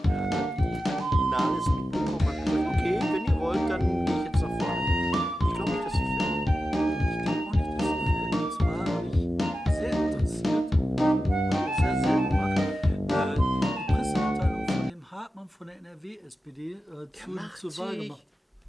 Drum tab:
CC |--------|--------|x-------|--------|
SD |--o--ooo|--o-o-oo|--o---o-|--o---o-|
BD |o---o---|o---o---|o---o---|o---o---|

CC |--------|--------|--------|--------|
SD |--o--oo-|--o---o-|--oo--o-|--o---o-|
BD |o---o---|o---o---|o---o---|o---o---|

CC |--------|--------|--------|--------|
SD |-oo---o-|oooo-oo-|--o---o-|--o---o-|
BD |o---o---|o---o---|o---o---|o---o---|

CC |--------|--------|
SD |--o---o-|--o---oo|
BD |o---o---|o---o---|